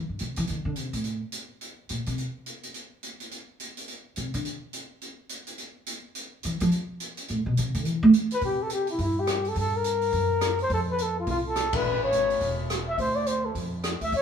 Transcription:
0.09 upright bass G2
0.19 upright bass C3, closed hi-hat
0.36 upright bass E3, closed hi-hat
0.47 upright bass D#3, closed hi-hat
0.65 upright bass D3
0.76 upright bass C3, closed hi-hat
0.93 upright bass A2, closed hi-hat
1.04 closed hi-hat
1.32 closed hi-hat
1.61 closed hi-hat
1.89 upright bass A#2, closed hi-hat
2.06 upright bass C3, closed hi-hat
2.18 closed hi-hat
2.46 closed hi-hat
2.63 closed hi-hat
2.74 closed hi-hat
3.03 closed hi-hat
3.20 closed hi-hat
3.31 closed hi-hat
3.60 closed hi-hat
3.77 closed hi-hat
3.88 closed hi-hat
4.16 upright bass C3, closed hi-hat
4.34 upright bass D3, closed hi-hat
4.45 closed hi-hat
4.73 closed hi-hat
5.01 closed hi-hat
5.29 closed hi-hat
5.47 closed hi-hat
5.58 closed hi-hat
5.86 closed hi-hat
6.15 closed hi-hat
6.43 upright bass E3, closed hi-hat
6.60 upright bass F3, closed hi-hat
6.71 closed hi-hat
7.00 closed hi-hat
7.17 closed hi-hat
7.28 upright bass A2, closed hi-hat
7.46 upright bass B2
7.57 upright bass C3, closed hi-hat
7.74 upright bass D3, closed hi-hat
7.85 upright bass E3, closed hi-hat
8.03 upright bass A3
8.13 closed hi-hat
8.31 flugelhorn B4, closed hi-hat
8.41 upright bass C3, flugelhorn G4, kick, open hi-hat
8.62 flugelhorn A4
8.70 flugelhorn G4, closed hi-hat
8.87 flugelhorn E4, open hi-hat
8.98 upright bass G2, flugelhorn E4, kick, open hi-hat
9.20 flugelhorn G4
9.27 cross-stick, closed hi-hat
9.45 flugelhorn A4, open hi-hat
9.55 upright bass G2, flugelhorn A4, kick, open hi-hat
9.76 flugelhorn A#4
9.84 closed hi-hat
10.01 open hi-hat
10.13 upright bass F#2, kick, open hi-hat
10.41 cross-stick, closed hi-hat
10.59 flugelhorn C5, open hi-hat
10.70 upright bass F2, flugelhorn A4, kick, open hi-hat
10.91 flugelhorn B4
10.98 flugelhorn A4, closed hi-hat
11.20 flugelhorn F4
11.27 upright bass C2, flugelhorn F4, kick, open hi-hat
11.48 flugelhorn A4
11.56 cross-stick, closed hi-hat
11.73 flugelhorn B4, kick, ride
11.84 upright bass A1
12.04 flugelhorn C#5
12.12 upright bass G#1, closed hi-hat
12.30 open hi-hat
12.41 upright bass E1, kick, open hi-hat
12.70 cross-stick, closed hi-hat
12.89 flugelhorn E5
12.98 upright bass D2, flugelhorn C5, kick, open hi-hat
13.16 flugelhorn D5
13.26 flugelhorn C5, closed hi-hat
13.45 flugelhorn A4
13.55 upright bass F2, kick, open hi-hat
13.84 cross-stick, closed hi-hat
14.01 upright bass D2, flugelhorn E5, open hi-hat
14.12 upright bass C#2, flugelhorn C#5, kick, open hi-hat

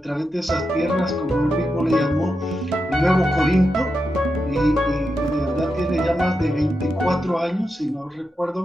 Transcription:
0.48 upright bass E2, steel pan E5
0.58 nylon-string guitar B3 E4 G#4
0.70 steel pan D5
0.78 nylon-string guitar B3 E4 B4
0.88 steel pan C#5, low conga
0.99 high conga
1.08 nylon-string guitar B3 E4 G#4, low conga
1.29 upright bass B1, steel pan B4
1.49 nylon-string guitar B3 E4 G#4, steel pan D5
1.60 nylon-string guitar B3 E4 G#4
1.80 high conga
1.90 nylon-string guitar B3 E4 G#4, steel pan C#5, low conga
2.01 high conga
2.10 upright bass F#2
2.20 nylon-string guitar C#4 F#4 A4
2.41 nylon-string guitar C#4 F#4 A4
2.51 low conga
2.61 high conga
2.71 nylon-string guitar C#4 F#4 A4, steel pan E5, low conga
2.92 upright bass C#2, steel pan F#5
3.00 steel pan F#5
3.07 steel pan F#5
3.12 nylon-string guitar C#4 F#4 A4, steel pan F#5
3.23 nylon-string guitar C#4 F#4 A4, steel pan F#5
3.32 steel pan F#5
3.38 steel pan F#5
3.44 high conga
3.53 nylon-string guitar C#4 F#4 B4, low conga
3.74 upright bass D2, steel pan E5
3.84 nylon-string guitar D4 E4 A4
3.95 steel pan D5
4.05 nylon-string guitar D4 E4 F#4
4.15 steel pan C#5, low conga
4.25 high conga
4.35 nylon-string guitar D4 E4 A4, low conga
4.56 upright bass A1, steel pan B4
4.75 nylon-string guitar D4 E4 A4, steel pan C#5
4.85 nylon-string guitar D4 E4 A4
5.07 high conga
5.16 nylon-string guitar D4 E4 A4, steel pan D5, low conga
5.25 steel pan D5, high conga
5.32 steel pan D5
5.38 upright bass D2, steel pan D5
5.46 nylon-string guitar D4 F#4 B4, steel pan D5
5.55 steel pan D5, high conga, low conga
5.63 nylon-string guitar D4, steel pan D5
5.68 nylon-string guitar F#4 B4, steel pan D5
5.77 steel pan D5, low conga
5.85 steel pan D5
5.89 high conga
5.98 nylon-string guitar D4 F#4 B4, steel pan E5, low conga
6.19 upright bass F#2, steel pan F#5, high conga
6.38 upright bass A2, nylon-string guitar D4 F#4 B4
6.48 nylon-string guitar D4 F#4 C#5
6.61 upright bass G#2
6.70 high conga
6.80 upright bass F#2, nylon-string guitar D4 F#4 B4, low conga
6.91 high conga
7.00 upright bass F#1, nylon-string guitar C#4 F#4 A4, steel pan F#5, high conga

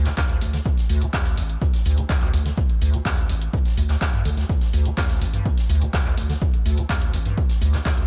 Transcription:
Already playing: sub bass D2
0.06 acid bass D3, snare, clap, closed hi-hat
0.17 acid bass D2, kick, snare, clap, closed hi-hat
0.29 acid bass D2, closed hi-hat
0.41 sub bass D2, acid bass D2, closed hi-hat, open hi-hat
0.53 acid bass D3, snare, closed hi-hat
0.65 acid bass D2, kick, closed hi-hat
0.77 snare, closed hi-hat
0.89 sub bass D2, acid bass D2, closed hi-hat, open hi-hat
1.01 acid bass D3, closed hi-hat
1.13 acid bass E2, kick, snare, clap, closed hi-hat
1.26 acid bass D2, snare, closed hi-hat
1.37 sub bass A1, acid bass D2, closed hi-hat, open hi-hat
1.49 closed hi-hat
1.62 acid bass D2, kick, closed hi-hat
1.74 snare, closed hi-hat
1.85 sub bass D2, acid bass D2, closed hi-hat, open hi-hat
1.98 acid bass D3, closed hi-hat
2.09 acid bass D2, kick, snare, clap, closed hi-hat
2.22 acid bass D2, clap, closed hi-hat
2.33 sub bass D2, acid bass D2, closed hi-hat, open hi-hat
2.46 acid bass D3, snare, closed hi-hat
2.58 acid bass D2, kick, closed hi-hat
2.70 closed hi-hat
2.81 sub bass D2, acid bass D2, closed hi-hat, open hi-hat
2.93 acid bass D3, closed hi-hat
3.05 acid bass E2, kick, snare, clap, closed hi-hat
3.17 acid bass D2, closed hi-hat
3.29 sub bass A1, acid bass D2, closed hi-hat, open hi-hat
3.42 closed hi-hat
3.53 acid bass D2, kick, closed hi-hat
3.65 snare, closed hi-hat
3.77 acid bass D2, sub bass D2, closed hi-hat, open hi-hat
3.89 acid bass D2, snare, clap, closed hi-hat
4.01 acid bass D2, kick, snare, clap, closed hi-hat
4.13 acid bass G2, closed hi-hat
4.25 sub bass D2, acid bass D3, closed hi-hat, open hi-hat
4.37 acid bass D2, snare, closed hi-hat
4.49 acid bass D2, kick, closed hi-hat
4.61 snare, closed hi-hat
4.73 acid bass D2, sub bass D2, closed hi-hat, open hi-hat
4.85 acid bass D3, closed hi-hat
4.97 acid bass E2, kick, snare, clap, closed hi-hat
5.09 acid bass D2, snare, closed hi-hat
5.21 sub bass A1, acid bass D2, closed hi-hat, open hi-hat
5.33 acid bass G2, closed hi-hat
5.45 acid bass D2, kick, closed hi-hat
5.58 snare, closed hi-hat
5.69 acid bass D2, sub bass D2, closed hi-hat, open hi-hat
5.81 acid bass D3, closed hi-hat
5.93 acid bass D2, kick, snare, clap, closed hi-hat
6.05 acid bass D2, clap, closed hi-hat
6.17 acid bass D2, sub bass D2, closed hi-hat, open hi-hat
6.29 acid bass D3, snare, closed hi-hat
6.41 acid bass D2, kick, closed hi-hat
6.54 closed hi-hat
6.66 acid bass D2, sub bass D2, closed hi-hat, open hi-hat
6.77 acid bass D3, closed hi-hat
6.89 acid bass E2, kick, snare, clap, closed hi-hat
7.02 acid bass D2, closed hi-hat
7.14 sub bass A1, acid bass D2, closed hi-hat, open hi-hat
7.26 acid bass G2, closed hi-hat
7.38 acid bass D2, kick, closed hi-hat
7.49 snare, closed hi-hat
7.61 sub bass D2, acid bass D2, closed hi-hat, open hi-hat
7.73 acid bass D3, snare, clap, closed hi-hat
7.85 acid bass D2, kick, snare, clap, closed hi-hat
7.98 acid bass D2, closed hi-hat

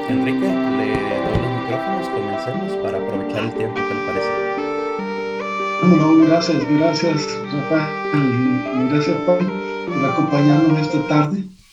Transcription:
Already playing: string section G4, handpan A#4
0.08 handpan C3 C4, string section E3 C4
0.50 handpan E5
0.70 handpan G4
1.11 handpan C5 D5
1.31 handpan C5
1.72 handpan E5 G5
1.93 handpan C5
2.13 handpan G4
2.33 handpan E5
2.53 string section D3 A#3, handpan G3
2.95 handpan A#4
3.15 handpan D4
3.56 handpan G4 A4
3.76 cello G4, handpan G4
4.16 handpan A#4 D5
4.37 handpan G4
4.57 handpan D4, cello A4
4.78 handpan A#4
4.98 handpan G3, cello A#4
5.18 handpan A#4
5.41 cello D5
5.60 handpan G4
5.79 handpan G4
6.00 handpan D4
6.20 cello C5, handpan E5
6.41 handpan A#4
6.61 handpan D4, cello A#4
7.02 handpan G3, cello A4
7.43 handpan G3, cello G4
7.64 handpan A#4
8.05 handpan G4
8.24 handpan G4
8.45 handpan D4
8.66 cello A4, handpan E5
8.86 handpan A4
9.06 handpan D4
9.40 cello C5
9.47 handpan G3, cello A#4
9.87 handpan F3 F4, cello D5
10.08 handpan G5
10.30 cello C5
10.49 handpan F5
10.70 cello A#4, handpan F5
10.90 handpan C5
11.10 handpan G5

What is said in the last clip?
Enrique, le doy los micrófonos, comencemos para aprovechar el tiempo, ¿qué le parece? Cómo no, gracias, gracias Rafael y, gracias Padre por acompañarnos esta tarde.